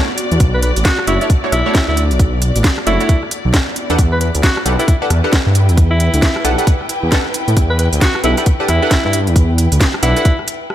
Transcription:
Already playing: string section B3 F#4 D5
0.18 closed hi-hat
0.31 detuned saw bass E2, closed hi-hat
0.40 detuned saw bass B1, kick, closed hi-hat
0.54 alto saxophone B4
0.62 alto saxophone B4, closed hi-hat
0.76 detuned saw bass A1, closed hi-hat
0.85 alto saxophone F#4, kick, snare, closed hi-hat
0.99 cross-stick
1.07 detuned saw bass F#1, synth stab A3 D4 E4 F#4 C#5, alto saxophone E4, closed hi-hat
1.21 synth stab A3 D4 E4 F#4 C#5, alto saxophone E4, closed hi-hat
1.30 kick, closed hi-hat
1.44 synth stab A3 D4 E4 F#4 C#5
1.52 detuned saw bass B1, alto saxophone E4, cross-stick, closed hi-hat
1.66 synth stab A3 D4 E4 F#4 C#5
1.75 kick, snare, closed hi-hat
1.88 detuned saw bass D2, alto saxophone E4
1.97 closed hi-hat
2.11 detuned saw bass B1, closed hi-hat
2.19 kick, closed hi-hat
2.42 closed hi-hat
2.56 detuned saw bass A1, closed hi-hat
2.64 kick, snare, closed hi-hat
2.78 cross-stick
2.87 detuned saw bass F#1, synth stab A3 D4 E4 F#4 C#5, alto saxophone E4, closed hi-hat
3.00 synth stab A3 D4 E4 F#4 C#5, closed hi-hat
3.09 kick, closed hi-hat
3.23 cross-stick
3.31 closed hi-hat
3.45 detuned saw bass B1
3.54 kick, snare, closed hi-hat
3.76 string section E4, closed hi-hat
3.90 detuned saw bass E2, synth stab D4 G4 A4 B4 F#5, closed hi-hat
3.98 detuned saw bass E2, kick, closed hi-hat
4.12 alto saxophone B4
4.21 alto saxophone B4, closed hi-hat
4.35 detuned saw bass D2, closed hi-hat
4.43 alto saxophone F#4, kick, snare, closed hi-hat
4.57 string section B4, cross-stick
4.66 detuned saw bass B1, synth stab D4 G4 A4 B4 F#5, closed hi-hat
4.79 synth stab D4 G4 A4 B4 F#5, alto saxophone E4, closed hi-hat
4.88 alto saxophone E4, kick, closed hi-hat
5.02 synth stab D4 G4 A4 B4 F#5
5.10 detuned saw bass E2, cross-stick, closed hi-hat
5.24 synth stab D4 G4 A4 B4 F#5
5.33 kick, snare, closed hi-hat
5.47 detuned saw bass G2, string section G5
5.55 closed hi-hat
5.69 detuned saw bass E2, closed hi-hat
5.77 kick, closed hi-hat
5.91 alto saxophone E4
6.00 closed hi-hat
6.14 detuned saw bass D2, closed hi-hat
6.22 kick, snare, closed hi-hat
6.36 cross-stick
6.45 detuned saw bass B1, synth stab D4 G4 A4 B4 F#5, closed hi-hat
6.58 synth stab D4 G4 A4 B4 F#5, closed hi-hat
6.67 kick, closed hi-hat
6.81 cross-stick
6.89 closed hi-hat
7.03 detuned saw bass E2
7.12 synth stab D4 G4 A4 B4 F#5, kick, snare, closed hi-hat
7.34 closed hi-hat
7.48 detuned saw bass A2, closed hi-hat
7.57 detuned saw bass E2, kick, closed hi-hat
7.70 alto saxophone B4
7.79 alto saxophone B4, closed hi-hat
7.93 detuned saw bass D2, closed hi-hat
8.01 alto saxophone F#4, kick, snare, closed hi-hat
8.15 cross-stick
8.24 detuned saw bass B1, synth stab D4 G4 A4 B4 F#5, alto saxophone E4, closed hi-hat
8.37 synth stab D4 G4 A4 B4 F#5, alto saxophone E4, closed hi-hat
8.46 kick, closed hi-hat
8.60 synth stab D4 G4 A4 B4 F#5
8.68 detuned saw bass E2, alto saxophone E4, cross-stick, closed hi-hat
8.82 synth stab D4 G4 A4 B4 F#5
8.91 kick, snare, closed hi-hat
9.05 detuned saw bass G2, alto saxophone E4
9.13 closed hi-hat
9.27 detuned saw bass E2, closed hi-hat
9.36 kick, closed hi-hat
9.58 closed hi-hat
9.72 detuned saw bass D2, closed hi-hat
9.80 kick, snare, closed hi-hat
9.94 cross-stick
10.03 detuned saw bass B1, synth stab D4 G4 A4 B4 F#5, alto saxophone E4, closed hi-hat
10.16 synth stab D4 G4 A4 B4 F#5, closed hi-hat
10.25 kick, closed hi-hat
10.39 cross-stick
10.48 closed hi-hat
10.70 cross-stick

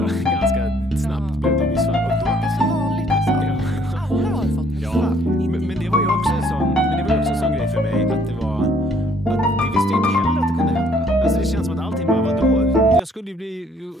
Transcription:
Already playing: fingered electric bass F2, upright piano G3 A3 E4
0.25 upright piano G5
0.41 fingered electric bass C2, upright piano E5
0.91 fingered electric bass D2
1.43 upright piano F3 C4 E4 C5
1.60 upright piano D5
1.75 fingered electric bass A1, upright piano E5
1.94 upright piano F5
2.10 upright piano E5
2.25 fingered electric bass A1, upright piano G5
2.43 upright piano G#5
2.59 upright piano G3 C4 D#4 A5
3.08 fingered electric bass G#1, upright piano G5
3.27 upright piano F#3 C4 D4 F#5
3.59 fingered electric bass G1
4.10 upright piano A3 A#3 C4 F4
4.42 fingered electric bass D2
4.92 fingered electric bass E2, upright piano A3 A#3 C4 F4
5.26 upright piano G3 D4 F#4
5.76 fingered electric bass A1
5.92 upright piano G3 C#4 F4 C#6
6.09 upright piano C6
6.26 fingered electric bass D2, upright piano A5
6.43 upright piano G#5
6.59 upright piano F3 G3 C4 E4 G5
6.76 upright piano F#5
6.93 upright piano F5
7.08 fingered electric bass D2, upright piano E5
7.26 upright piano F5
7.42 upright piano E5
7.58 fingered electric bass A1, upright piano D5
7.76 upright piano C#5
7.92 upright piano G3 C4 D#4 C5
8.10 upright piano G4
8.41 fingered electric bass D2
8.59 upright piano F#3 C4 D#4
8.91 fingered electric bass G1
9.25 upright piano A3 A#3 F4 F5
9.39 upright piano A5
9.43 upright piano A#5
9.59 upright piano D6
9.74 fingered electric bass G2, upright piano B5
9.92 upright piano A3 A#3 F4 C6
10.03 upright piano D6
10.14 upright piano C6
10.24 fingered electric bass E2, upright piano A#5
10.42 upright piano A5
10.58 upright piano G3 A#3 D4 G5
10.75 upright piano F5
10.93 upright piano E5
11.07 fingered electric bass C2, upright piano D#5
11.24 upright piano E3 A3 A#3 D4 E5
11.57 fingered electric bass F2
11.91 upright piano C3 C4 C5
12.08 upright piano A2 A3 A4
12.25 vibraphone D5
12.41 fingered electric bass C2, upright piano C3 C4 C5
12.74 upright piano A2 A3 A4, vibraphone E5
12.91 fingered electric bass E2, vibraphone F5

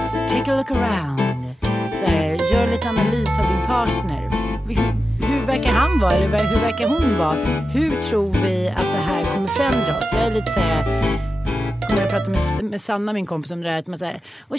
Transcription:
Already playing: upright bass A1, steel-string acoustic guitar A4
0.13 steel-string acoustic guitar C4 E4 A4
0.29 steel-string acoustic guitar E3 G3 C4 E4 A4
0.72 upright bass E2, steel-string acoustic guitar E3 G3 C4 E4 A4
1.17 steel-string acoustic guitar E3 G3 C4 E4 A4
1.62 upright bass A2, steel-string acoustic guitar E3 G3 C4 E4 G4 A4
1.92 steel-string acoustic guitar C4 E4 A4, muted upright bass stroke
2.06 upright bass F2, steel-string acoustic guitar E3 G3 C4 E4 A4
2.39 steel-string acoustic guitar C5
2.51 upright bass E2, steel-string acoustic guitar E3 G3 C4 E4 A4
2.81 steel-string acoustic guitar B4
2.95 upright bass D2, steel-string acoustic guitar E3 G3 C4 E4 A4
3.26 steel-string acoustic guitar A4
3.40 upright bass C2, steel-string acoustic guitar E3 A3 C4 F4 A4
3.69 steel-string acoustic guitar C4 F4 A4
3.85 upright bass B1, steel-string acoustic guitar E3 A3 C4 F4 A4
4.30 upright bass G1, steel-string acoustic guitar E3 A3 C4 F4 A4
4.75 upright bass A1, steel-string acoustic guitar E3 A3 C4 F4 A4
5.20 upright bass B1, steel-string acoustic guitar B2 F3 A3 D4 A4
5.50 steel-string acoustic guitar A3 D4 A4
5.65 upright bass C2, steel-string acoustic guitar B2 F3 A3 D4 A4 B4
6.10 upright bass D2, steel-string acoustic guitar B2 F3 A3 D4 A4 D5
6.38 steel-string acoustic guitar E5
6.54 upright bass F2, steel-string acoustic guitar B2 F3 A3 D4 A4
6.82 steel-string acoustic guitar E5
6.98 upright bass E2, steel-string acoustic guitar E3 B3 D4 G#4
7.29 steel-string acoustic guitar B3 D4 G#4
7.43 upright bass D2, steel-string acoustic guitar E3 B3 D4 G#4
7.88 upright bass E2, steel-string acoustic guitar E3 B3 D4 G#4
8.33 upright bass G#2, steel-string acoustic guitar E3 B3 D4 G#4
8.77 upright bass G2, steel-string acoustic guitar D3 F3 B3 D4 G4
8.81 steel-string acoustic guitar G4
9.06 steel-string acoustic guitar B3 D4 G4, muted upright bass stroke
9.23 upright bass F2, steel-string acoustic guitar D3 F3 B3 D4 G4
9.47 steel-string acoustic guitar A#4
9.55 steel-string acoustic guitar B4
9.67 upright bass D2, steel-string acoustic guitar D3 F3 B3 D4 G4
9.72 steel-string acoustic guitar E5
9.96 muted upright bass stroke
10.01 steel-string acoustic guitar F5
10.11 upright bass B1, steel-string acoustic guitar D3 F3 B3 D4 G4
10.46 steel-string acoustic guitar E5
10.57 upright bass A1, steel-string acoustic guitar C#3 E3 A3 C#4 G4
10.86 steel-string acoustic guitar A3 C#4 G4
11.01 upright bass G1, steel-string acoustic guitar C#3 E3 A3 C#4 G4
11.45 upright bass A#1, steel-string acoustic guitar C#3 E3 A3 C#4 G4
11.82 steel-string acoustic guitar F5
11.89 upright bass A1, steel-string acoustic guitar C#3 E3 A3 C#4 G4 E5
11.96 steel-string acoustic guitar D5
12.09 steel-string acoustic guitar E5
12.34 upright bass D2, steel-string acoustic guitar D3 F3 C4 D4 A4

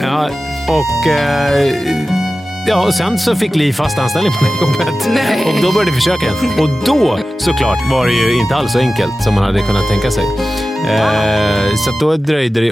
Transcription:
0.07 steel-string acoustic guitar C#4 F#4
0.29 upright bass C#2, steel-string acoustic guitar C#3, fiddle F5
0.68 fiddle A#5
0.88 upright bass D#2, steel-string acoustic guitar A#2
1.17 fiddle F5
1.26 fiddle G#5
1.47 upright bass F2, steel-string acoustic guitar G#2, fiddle F5
1.85 fiddle F#5
2.07 upright bass F#2, steel-string acoustic guitar F#2, fiddle F#5
2.45 fiddle F#5
2.66 steel-string acoustic guitar F3
3.27 steel-string acoustic guitar F#2
3.84 steel-string acoustic guitar G#2, upright bass G#2, fiddle G#5
4.22 fiddle C6
4.43 steel-string acoustic guitar G#3 C4 D#4 G#4
4.81 fiddle A#5
5.02 steel-string acoustic guitar G#3 C4 D#4 G#4, fiddle G#5
5.40 fiddle C6
5.62 upright bass D#2, steel-string acoustic guitar D#3
5.99 fiddle C6
6.22 steel-string acoustic guitar G#3 C4 D#4 G#4
6.81 steel-string acoustic guitar G#3 C4 D#4 G#4
7.41 upright bass C#2, steel-string acoustic guitar C#3, fiddle G#5
7.79 fiddle C#6
8.00 upright bass C2, steel-string acoustic guitar F2, fiddle C#6
8.39 fiddle A#5
8.59 upright bass A#1, steel-string acoustic guitar A#2, fiddle G#5
8.98 fiddle A#5
9.19 upright bass G#1, steel-string acoustic guitar G#2, fiddle G#5
9.57 fiddle C6
9.78 steel-string acoustic guitar G#3 C4 D#4 G#4
10.17 fiddle A#5
10.37 steel-string acoustic guitar G#3 C4 D#4 G#4, fiddle G#5
10.76 fiddle A#5
10.97 upright bass D#2, steel-string acoustic guitar D#3, fiddle G#5
11.36 fiddle C6
11.55 steel-string acoustic guitar A#2

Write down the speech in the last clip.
Ja, och... Eh, Ja, och sen så fick Li fast anställning på det här jobbet. Nej. Och då började vi försöka igen. Och då såklart var det ju inte alls så enkelt som man hade kunnat tänka sig. Eh, så då dröjde det.